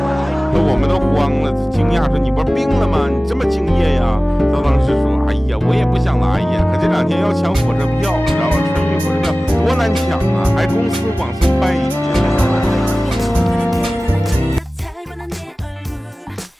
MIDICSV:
0, 0, Header, 1, 6, 480
1, 0, Start_track
1, 0, Tempo, 483871
1, 1723, Time_signature, 4, 2, 24, 8
1, 14465, End_track
2, 0, Start_track
2, 0, Title_t, "String section"
2, 0, Program_c, 0, 48
2, 7480, Note_on_c, 0, 68, 58
2, 7482, Note_on_c, 0, 63, 66
2, 7482, Note_on_c, 0, 75, 67
2, 7488, Note_on_c, 0, 72, 64
2, 9384, Note_off_c, 0, 68, 0
2, 9385, Note_off_c, 0, 63, 0
2, 9385, Note_off_c, 0, 75, 0
2, 9388, Note_off_c, 0, 72, 0
2, 9406, Note_on_c, 0, 76, 66
2, 9408, Note_on_c, 0, 67, 57
2, 9409, Note_on_c, 0, 62, 57
2, 10353, Note_on_c, 0, 61, 63
2, 10356, Note_off_c, 0, 76, 0
2, 10356, Note_on_c, 0, 77, 64
2, 10358, Note_off_c, 0, 62, 0
2, 11309, Note_off_c, 0, 61, 0
2, 11311, Note_off_c, 0, 77, 0
2, 11326, Note_on_c, 0, 76, 74
2, 11328, Note_on_c, 0, 60, 64
2, 11330, Note_on_c, 0, 65, 65
2, 13207, Note_off_c, 0, 67, 0
2, 13226, Note_off_c, 0, 76, 0
2, 13228, Note_off_c, 0, 65, 0
2, 13239, Note_on_c, 0, 69, 63
2, 13240, Note_on_c, 0, 70, 60
2, 13241, Note_on_c, 0, 77, 67
2, 14176, Note_off_c, 0, 60, 0
2, 14192, Note_off_c, 0, 69, 0
2, 14192, Note_off_c, 0, 70, 0
2, 14193, Note_off_c, 0, 77, 0
2, 14217, Note_on_c, 0, 62, 62
2, 14219, Note_on_c, 0, 76, 68
2, 14220, Note_on_c, 0, 82, 54
2, 14465, Note_off_c, 0, 62, 0
2, 14465, Note_off_c, 0, 76, 0
2, 14465, Note_off_c, 0, 82, 0
2, 14465, End_track
3, 0, Start_track
3, 0, Title_t, "Trombone"
3, 0, Program_c, 1, 57
3, 0, Note_on_c, 1, 61, 89
3, 292, Note_on_c, 1, 63, 85
3, 306, Note_off_c, 1, 61, 0
3, 785, Note_on_c, 1, 61, 90
3, 800, Note_off_c, 1, 63, 0
3, 1254, Note_off_c, 1, 61, 0
3, 1264, Note_on_c, 1, 60, 78
3, 1747, Note_on_c, 1, 58, 86
3, 1762, Note_off_c, 1, 60, 0
3, 1985, Note_on_c, 1, 60, 82
3, 2000, Note_off_c, 1, 58, 0
3, 2469, Note_on_c, 1, 61, 92
3, 2484, Note_off_c, 1, 60, 0
3, 3177, Note_off_c, 1, 61, 0
3, 3658, Note_on_c, 1, 60, 88
3, 4143, Note_on_c, 1, 62, 90
3, 4158, Note_off_c, 1, 60, 0
3, 4625, Note_on_c, 1, 60, 87
3, 4640, Note_off_c, 1, 62, 0
3, 4877, Note_on_c, 1, 62, 77
3, 4892, Note_off_c, 1, 60, 0
3, 5341, Note_off_c, 1, 62, 0
3, 5588, Note_on_c, 1, 59, 85
3, 6024, Note_off_c, 1, 59, 0
3, 6074, Note_on_c, 1, 59, 86
3, 6313, Note_on_c, 1, 63, 102
3, 6328, Note_off_c, 1, 59, 0
3, 7020, Note_off_c, 1, 63, 0
3, 7041, Note_on_c, 1, 61, 87
3, 7514, Note_on_c, 1, 60, 78
3, 7529, Note_off_c, 1, 61, 0
3, 8000, Note_on_c, 1, 63, 84
3, 8015, Note_off_c, 1, 60, 0
3, 8474, Note_on_c, 1, 61, 84
3, 8488, Note_off_c, 1, 63, 0
3, 8940, Note_off_c, 1, 61, 0
3, 8951, Note_on_c, 1, 60, 79
3, 9425, Note_on_c, 1, 58, 81
3, 9440, Note_off_c, 1, 60, 0
3, 9668, Note_on_c, 1, 60, 81
3, 9683, Note_off_c, 1, 58, 0
3, 10156, Note_on_c, 1, 61, 90
3, 10171, Note_off_c, 1, 60, 0
3, 10861, Note_off_c, 1, 61, 0
3, 11338, Note_on_c, 1, 60, 93
3, 11822, Note_on_c, 1, 62, 97
3, 11837, Note_off_c, 1, 60, 0
3, 12311, Note_on_c, 1, 60, 89
3, 12325, Note_off_c, 1, 62, 0
3, 12537, Note_on_c, 1, 62, 87
3, 12552, Note_off_c, 1, 60, 0
3, 13020, Note_on_c, 1, 58, 90
3, 13035, Note_off_c, 1, 62, 0
3, 14452, Note_off_c, 1, 58, 0
3, 14465, End_track
4, 0, Start_track
4, 0, Title_t, "Nylon-string guitar"
4, 0, Program_c, 2, 24
4, 0, Note_on_c, 2, 49, 44
4, 0, Note_on_c, 2, 55, 49
4, 0, Note_on_c, 2, 65, 53
4, 484, Note_off_c, 2, 55, 0
4, 489, Note_off_c, 2, 65, 0
4, 523, Note_on_c, 2, 55, 62
4, 531, Note_on_c, 2, 60, 49
4, 536, Note_on_c, 2, 65, 59
4, 738, Note_off_c, 2, 49, 0
4, 772, Note_on_c, 2, 44, 49
4, 965, Note_off_c, 2, 55, 0
4, 969, Note_off_c, 2, 60, 0
4, 970, Note_off_c, 2, 65, 0
4, 1001, Note_on_c, 2, 55, 54
4, 1006, Note_on_c, 2, 60, 59
4, 1011, Note_on_c, 2, 65, 60
4, 1684, Note_off_c, 2, 55, 0
4, 1686, Note_off_c, 2, 60, 0
4, 1688, Note_off_c, 2, 65, 0
4, 1704, Note_off_c, 2, 44, 0
4, 1726, Note_on_c, 2, 43, 45
4, 1726, Note_on_c, 2, 53, 54
4, 1731, Note_on_c, 2, 58, 45
4, 1736, Note_on_c, 2, 62, 51
4, 2202, Note_off_c, 2, 53, 0
4, 2203, Note_off_c, 2, 58, 0
4, 2207, Note_off_c, 2, 62, 0
4, 2449, Note_on_c, 2, 58, 61
4, 2451, Note_on_c, 2, 64, 58
4, 2459, Note_on_c, 2, 68, 60
4, 2662, Note_off_c, 2, 43, 0
4, 2692, Note_on_c, 2, 54, 56
4, 2888, Note_off_c, 2, 58, 0
4, 2890, Note_off_c, 2, 64, 0
4, 2892, Note_off_c, 2, 68, 0
4, 2925, Note_on_c, 2, 58, 60
4, 2931, Note_on_c, 2, 64, 59
4, 2935, Note_on_c, 2, 68, 57
4, 3366, Note_off_c, 2, 58, 0
4, 3369, Note_off_c, 2, 64, 0
4, 3371, Note_off_c, 2, 68, 0
4, 3399, Note_on_c, 2, 57, 50
4, 3403, Note_on_c, 2, 62, 52
4, 3410, Note_on_c, 2, 67, 55
4, 3625, Note_off_c, 2, 54, 0
4, 3643, Note_on_c, 2, 53, 50
4, 4324, Note_off_c, 2, 57, 0
4, 4325, Note_off_c, 2, 62, 0
4, 4329, Note_off_c, 2, 67, 0
4, 4360, Note_on_c, 2, 57, 51
4, 4366, Note_on_c, 2, 62, 65
4, 4370, Note_on_c, 2, 67, 59
4, 4580, Note_off_c, 2, 53, 0
4, 4603, Note_on_c, 2, 48, 47
4, 4804, Note_off_c, 2, 57, 0
4, 4807, Note_off_c, 2, 62, 0
4, 4809, Note_off_c, 2, 67, 0
4, 4839, Note_on_c, 2, 57, 61
4, 4844, Note_on_c, 2, 62, 65
4, 4851, Note_on_c, 2, 67, 62
4, 5524, Note_off_c, 2, 57, 0
4, 5527, Note_off_c, 2, 62, 0
4, 5529, Note_off_c, 2, 67, 0
4, 5540, Note_off_c, 2, 48, 0
4, 5561, Note_on_c, 2, 47, 47
4, 5562, Note_on_c, 2, 53, 49
4, 5567, Note_on_c, 2, 57, 52
4, 5570, Note_on_c, 2, 63, 57
4, 6245, Note_off_c, 2, 53, 0
4, 6248, Note_off_c, 2, 57, 0
4, 6248, Note_off_c, 2, 63, 0
4, 6286, Note_on_c, 2, 53, 62
4, 6289, Note_on_c, 2, 57, 57
4, 6290, Note_on_c, 2, 63, 57
4, 6499, Note_off_c, 2, 47, 0
4, 6525, Note_on_c, 2, 42, 51
4, 6727, Note_off_c, 2, 57, 0
4, 6728, Note_off_c, 2, 53, 0
4, 6730, Note_off_c, 2, 63, 0
4, 6767, Note_on_c, 2, 53, 54
4, 6773, Note_on_c, 2, 57, 57
4, 6775, Note_on_c, 2, 63, 59
4, 7448, Note_off_c, 2, 53, 0
4, 7450, Note_off_c, 2, 57, 0
4, 7452, Note_off_c, 2, 63, 0
4, 7462, Note_off_c, 2, 42, 0
4, 7483, Note_on_c, 2, 46, 49
4, 7488, Note_on_c, 2, 56, 44
4, 7489, Note_on_c, 2, 51, 48
4, 7963, Note_off_c, 2, 51, 0
4, 7964, Note_off_c, 2, 56, 0
4, 8204, Note_on_c, 2, 51, 56
4, 8210, Note_on_c, 2, 56, 55
4, 8216, Note_on_c, 2, 61, 68
4, 8421, Note_off_c, 2, 46, 0
4, 8444, Note_on_c, 2, 41, 49
4, 8646, Note_off_c, 2, 51, 0
4, 8650, Note_off_c, 2, 56, 0
4, 8651, Note_off_c, 2, 61, 0
4, 8686, Note_on_c, 2, 51, 60
4, 8692, Note_on_c, 2, 56, 56
4, 9368, Note_off_c, 2, 51, 0
4, 9371, Note_off_c, 2, 56, 0
4, 9381, Note_off_c, 2, 41, 0
4, 9402, Note_on_c, 2, 52, 52
4, 9408, Note_on_c, 2, 62, 49
4, 9410, Note_on_c, 2, 58, 48
4, 9413, Note_on_c, 2, 67, 57
4, 10088, Note_off_c, 2, 58, 0
4, 10088, Note_off_c, 2, 62, 0
4, 10090, Note_off_c, 2, 67, 0
4, 10124, Note_off_c, 2, 52, 0
4, 10127, Note_on_c, 2, 55, 60
4, 10133, Note_on_c, 2, 61, 54
4, 10137, Note_on_c, 2, 65, 60
4, 10366, Note_on_c, 2, 45, 56
4, 10569, Note_off_c, 2, 61, 0
4, 10570, Note_off_c, 2, 55, 0
4, 10573, Note_off_c, 2, 65, 0
4, 10610, Note_on_c, 2, 55, 51
4, 10617, Note_on_c, 2, 61, 54
4, 10617, Note_on_c, 2, 65, 60
4, 11290, Note_off_c, 2, 55, 0
4, 11291, Note_off_c, 2, 61, 0
4, 11293, Note_off_c, 2, 65, 0
4, 11302, Note_off_c, 2, 45, 0
4, 11328, Note_on_c, 2, 55, 51
4, 11332, Note_on_c, 2, 50, 46
4, 11336, Note_on_c, 2, 60, 53
4, 11339, Note_on_c, 2, 65, 51
4, 11804, Note_off_c, 2, 55, 0
4, 11808, Note_off_c, 2, 60, 0
4, 11808, Note_off_c, 2, 65, 0
4, 12048, Note_on_c, 2, 55, 52
4, 12052, Note_on_c, 2, 60, 60
4, 12054, Note_on_c, 2, 65, 68
4, 12265, Note_off_c, 2, 50, 0
4, 12287, Note_on_c, 2, 45, 54
4, 12488, Note_off_c, 2, 55, 0
4, 12489, Note_off_c, 2, 60, 0
4, 12491, Note_off_c, 2, 65, 0
4, 12526, Note_on_c, 2, 55, 60
4, 12534, Note_on_c, 2, 60, 52
4, 12537, Note_on_c, 2, 65, 59
4, 13207, Note_off_c, 2, 55, 0
4, 13211, Note_off_c, 2, 60, 0
4, 13212, Note_off_c, 2, 65, 0
4, 13222, Note_off_c, 2, 45, 0
4, 13244, Note_on_c, 2, 53, 52
4, 13249, Note_on_c, 2, 43, 50
4, 13250, Note_on_c, 2, 58, 47
4, 13254, Note_on_c, 2, 60, 53
4, 13721, Note_off_c, 2, 53, 0
4, 13724, Note_off_c, 2, 58, 0
4, 13726, Note_off_c, 2, 60, 0
4, 13969, Note_on_c, 2, 52, 59
4, 13974, Note_on_c, 2, 58, 54
4, 13976, Note_on_c, 2, 62, 67
4, 14182, Note_off_c, 2, 43, 0
4, 14217, Note_on_c, 2, 48, 50
4, 14408, Note_off_c, 2, 52, 0
4, 14410, Note_off_c, 2, 58, 0
4, 14412, Note_off_c, 2, 62, 0
4, 14465, Note_off_c, 2, 48, 0
4, 14465, End_track
5, 0, Start_track
5, 0, Title_t, "Upright bass"
5, 0, Program_c, 3, 32
5, 0, Note_on_c, 3, 37, 78
5, 480, Note_off_c, 3, 37, 0
5, 523, Note_on_c, 3, 32, 79
5, 746, Note_off_c, 3, 32, 0
5, 753, Note_on_c, 3, 32, 80
5, 981, Note_off_c, 3, 32, 0
5, 997, Note_on_c, 3, 32, 73
5, 1680, Note_off_c, 3, 32, 0
5, 1724, Note_on_c, 3, 31, 86
5, 2404, Note_off_c, 3, 31, 0
5, 2444, Note_on_c, 3, 38, 86
5, 2667, Note_off_c, 3, 38, 0
5, 2683, Note_on_c, 3, 30, 89
5, 2907, Note_off_c, 3, 30, 0
5, 2931, Note_on_c, 3, 37, 80
5, 3608, Note_off_c, 3, 37, 0
5, 3646, Note_on_c, 3, 29, 91
5, 4326, Note_off_c, 3, 29, 0
5, 4359, Note_on_c, 3, 36, 88
5, 4585, Note_off_c, 3, 36, 0
5, 4601, Note_on_c, 3, 36, 89
5, 4826, Note_off_c, 3, 36, 0
5, 4841, Note_on_c, 3, 36, 80
5, 5524, Note_off_c, 3, 36, 0
5, 5561, Note_on_c, 3, 35, 85
5, 6244, Note_off_c, 3, 35, 0
5, 6292, Note_on_c, 3, 42, 89
5, 6512, Note_off_c, 3, 42, 0
5, 6534, Note_on_c, 3, 42, 93
5, 6753, Note_off_c, 3, 42, 0
5, 6771, Note_on_c, 3, 42, 72
5, 7449, Note_off_c, 3, 42, 0
5, 7487, Note_on_c, 3, 34, 85
5, 8167, Note_off_c, 3, 34, 0
5, 8206, Note_on_c, 3, 41, 82
5, 8429, Note_off_c, 3, 41, 0
5, 8447, Note_on_c, 3, 41, 83
5, 8669, Note_off_c, 3, 41, 0
5, 8690, Note_on_c, 3, 41, 80
5, 9368, Note_off_c, 3, 41, 0
5, 9399, Note_on_c, 3, 40, 89
5, 10083, Note_off_c, 3, 40, 0
5, 10120, Note_on_c, 3, 34, 85
5, 10346, Note_off_c, 3, 34, 0
5, 10364, Note_on_c, 3, 33, 90
5, 10588, Note_off_c, 3, 33, 0
5, 10602, Note_on_c, 3, 40, 85
5, 11284, Note_off_c, 3, 40, 0
5, 11323, Note_on_c, 3, 38, 87
5, 12004, Note_off_c, 3, 38, 0
5, 12045, Note_on_c, 3, 33, 93
5, 12268, Note_off_c, 3, 33, 0
5, 12284, Note_on_c, 3, 33, 92
5, 12508, Note_off_c, 3, 33, 0
5, 12524, Note_on_c, 3, 33, 85
5, 13205, Note_off_c, 3, 33, 0
5, 13244, Note_on_c, 3, 31, 86
5, 13924, Note_off_c, 3, 31, 0
5, 13967, Note_on_c, 3, 43, 82
5, 14189, Note_off_c, 3, 43, 0
5, 14207, Note_on_c, 3, 36, 93
5, 14429, Note_off_c, 3, 36, 0
5, 14465, End_track
6, 0, Start_track
6, 0, Title_t, "Drums"
6, 7486, Note_on_c, 9, 37, 52
6, 7486, Note_on_c, 9, 42, 44
6, 7487, Note_on_c, 9, 36, 52
6, 7493, Note_on_c, 9, 82, 56
6, 7585, Note_off_c, 9, 37, 0
6, 7585, Note_off_c, 9, 42, 0
6, 7586, Note_off_c, 9, 36, 0
6, 7592, Note_off_c, 9, 82, 0
6, 7725, Note_on_c, 9, 42, 22
6, 7736, Note_on_c, 9, 82, 22
6, 7824, Note_off_c, 9, 42, 0
6, 7835, Note_off_c, 9, 82, 0
6, 7962, Note_on_c, 9, 42, 44
6, 7970, Note_on_c, 9, 82, 57
6, 8061, Note_off_c, 9, 42, 0
6, 8069, Note_off_c, 9, 82, 0
6, 8200, Note_on_c, 9, 37, 57
6, 8200, Note_on_c, 9, 42, 26
6, 8204, Note_on_c, 9, 36, 21
6, 8209, Note_on_c, 9, 82, 25
6, 8299, Note_off_c, 9, 37, 0
6, 8299, Note_off_c, 9, 42, 0
6, 8303, Note_off_c, 9, 36, 0
6, 8308, Note_off_c, 9, 82, 0
6, 8442, Note_on_c, 9, 42, 36
6, 8444, Note_on_c, 9, 36, 55
6, 8450, Note_on_c, 9, 82, 56
6, 8541, Note_off_c, 9, 42, 0
6, 8543, Note_off_c, 9, 36, 0
6, 8549, Note_off_c, 9, 82, 0
6, 8681, Note_on_c, 9, 42, 26
6, 8685, Note_on_c, 9, 82, 27
6, 8780, Note_off_c, 9, 42, 0
6, 8785, Note_off_c, 9, 82, 0
6, 8920, Note_on_c, 9, 42, 40
6, 8926, Note_on_c, 9, 82, 63
6, 9019, Note_off_c, 9, 42, 0
6, 9026, Note_off_c, 9, 82, 0
6, 9161, Note_on_c, 9, 37, 57
6, 9161, Note_on_c, 9, 42, 25
6, 9162, Note_on_c, 9, 36, 22
6, 9164, Note_on_c, 9, 82, 27
6, 9260, Note_off_c, 9, 37, 0
6, 9260, Note_off_c, 9, 42, 0
6, 9261, Note_off_c, 9, 36, 0
6, 9263, Note_off_c, 9, 82, 0
6, 9398, Note_on_c, 9, 42, 40
6, 9400, Note_on_c, 9, 36, 55
6, 9405, Note_on_c, 9, 82, 61
6, 9497, Note_off_c, 9, 42, 0
6, 9500, Note_off_c, 9, 36, 0
6, 9505, Note_off_c, 9, 82, 0
6, 9635, Note_on_c, 9, 42, 21
6, 9648, Note_on_c, 9, 82, 23
6, 9734, Note_off_c, 9, 42, 0
6, 9747, Note_off_c, 9, 82, 0
6, 9873, Note_on_c, 9, 37, 57
6, 9873, Note_on_c, 9, 42, 38
6, 9887, Note_on_c, 9, 82, 56
6, 9972, Note_off_c, 9, 37, 0
6, 9972, Note_off_c, 9, 42, 0
6, 9986, Note_off_c, 9, 82, 0
6, 10117, Note_on_c, 9, 42, 24
6, 10120, Note_on_c, 9, 36, 21
6, 10125, Note_on_c, 9, 82, 24
6, 10216, Note_off_c, 9, 42, 0
6, 10219, Note_off_c, 9, 36, 0
6, 10224, Note_off_c, 9, 82, 0
6, 10358, Note_on_c, 9, 42, 36
6, 10361, Note_on_c, 9, 36, 50
6, 10366, Note_on_c, 9, 82, 59
6, 10457, Note_off_c, 9, 42, 0
6, 10460, Note_off_c, 9, 36, 0
6, 10465, Note_off_c, 9, 82, 0
6, 10602, Note_on_c, 9, 42, 25
6, 10607, Note_on_c, 9, 82, 24
6, 10701, Note_off_c, 9, 42, 0
6, 10707, Note_off_c, 9, 82, 0
6, 10843, Note_on_c, 9, 37, 54
6, 10843, Note_on_c, 9, 42, 40
6, 10849, Note_on_c, 9, 82, 59
6, 10943, Note_off_c, 9, 37, 0
6, 10943, Note_off_c, 9, 42, 0
6, 10948, Note_off_c, 9, 82, 0
6, 11082, Note_on_c, 9, 36, 22
6, 11083, Note_on_c, 9, 42, 29
6, 11084, Note_on_c, 9, 82, 25
6, 11181, Note_off_c, 9, 36, 0
6, 11183, Note_off_c, 9, 42, 0
6, 11183, Note_off_c, 9, 82, 0
6, 11321, Note_on_c, 9, 37, 51
6, 11321, Note_on_c, 9, 42, 43
6, 11322, Note_on_c, 9, 36, 55
6, 11326, Note_on_c, 9, 82, 63
6, 11420, Note_off_c, 9, 37, 0
6, 11420, Note_off_c, 9, 42, 0
6, 11421, Note_off_c, 9, 36, 0
6, 11425, Note_off_c, 9, 82, 0
6, 11566, Note_on_c, 9, 42, 25
6, 11567, Note_on_c, 9, 82, 25
6, 11666, Note_off_c, 9, 42, 0
6, 11667, Note_off_c, 9, 82, 0
6, 11806, Note_on_c, 9, 42, 46
6, 11809, Note_on_c, 9, 82, 64
6, 11905, Note_off_c, 9, 42, 0
6, 11908, Note_off_c, 9, 82, 0
6, 12045, Note_on_c, 9, 36, 22
6, 12045, Note_on_c, 9, 82, 26
6, 12046, Note_on_c, 9, 37, 55
6, 12046, Note_on_c, 9, 42, 27
6, 12144, Note_off_c, 9, 36, 0
6, 12144, Note_off_c, 9, 82, 0
6, 12145, Note_off_c, 9, 37, 0
6, 12145, Note_off_c, 9, 42, 0
6, 12286, Note_on_c, 9, 36, 53
6, 12286, Note_on_c, 9, 82, 65
6, 12292, Note_on_c, 9, 42, 40
6, 12385, Note_off_c, 9, 36, 0
6, 12385, Note_off_c, 9, 82, 0
6, 12391, Note_off_c, 9, 42, 0
6, 12526, Note_on_c, 9, 82, 24
6, 12527, Note_on_c, 9, 42, 26
6, 12626, Note_off_c, 9, 42, 0
6, 12626, Note_off_c, 9, 82, 0
6, 12766, Note_on_c, 9, 42, 38
6, 12770, Note_on_c, 9, 82, 67
6, 12866, Note_off_c, 9, 42, 0
6, 12869, Note_off_c, 9, 82, 0
6, 13006, Note_on_c, 9, 36, 23
6, 13007, Note_on_c, 9, 37, 60
6, 13007, Note_on_c, 9, 42, 27
6, 13008, Note_on_c, 9, 82, 27
6, 13105, Note_off_c, 9, 36, 0
6, 13106, Note_off_c, 9, 37, 0
6, 13106, Note_off_c, 9, 42, 0
6, 13107, Note_off_c, 9, 82, 0
6, 13243, Note_on_c, 9, 42, 40
6, 13244, Note_on_c, 9, 82, 64
6, 13245, Note_on_c, 9, 36, 56
6, 13342, Note_off_c, 9, 42, 0
6, 13344, Note_off_c, 9, 36, 0
6, 13344, Note_off_c, 9, 82, 0
6, 13486, Note_on_c, 9, 82, 22
6, 13488, Note_on_c, 9, 42, 24
6, 13586, Note_off_c, 9, 82, 0
6, 13588, Note_off_c, 9, 42, 0
6, 13721, Note_on_c, 9, 82, 58
6, 13728, Note_on_c, 9, 37, 57
6, 13728, Note_on_c, 9, 42, 38
6, 13820, Note_off_c, 9, 82, 0
6, 13827, Note_off_c, 9, 37, 0
6, 13827, Note_off_c, 9, 42, 0
6, 13966, Note_on_c, 9, 36, 23
6, 13966, Note_on_c, 9, 82, 25
6, 13968, Note_on_c, 9, 42, 23
6, 14065, Note_off_c, 9, 36, 0
6, 14066, Note_off_c, 9, 82, 0
6, 14067, Note_off_c, 9, 42, 0
6, 14206, Note_on_c, 9, 36, 53
6, 14207, Note_on_c, 9, 42, 39
6, 14207, Note_on_c, 9, 82, 58
6, 14305, Note_off_c, 9, 36, 0
6, 14306, Note_off_c, 9, 42, 0
6, 14306, Note_off_c, 9, 82, 0
6, 14465, End_track
0, 0, End_of_file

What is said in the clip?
我们都慌了，这惊讶说：“你不是病了吗？你这么敬业呀？”他当时说：“哎呀，我也不想来呀，可这两天要抢火车票，你知道吧？春运火车票多难抢啊，还公司网速快一些。”